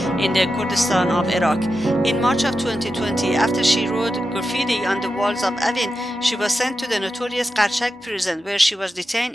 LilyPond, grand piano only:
\new Staff \with { instrumentName = "Grand piano" } { \clef bass \time 3/4 \key b \minor \tempo 4 = 56 <fis,, fis,>4 <e fis cis'>4 <fis,, fis, e fis cis'>4 | <b,, fis, fis b d' fis'>2.~ | <b,, fis, fis b d' fis'>2. | }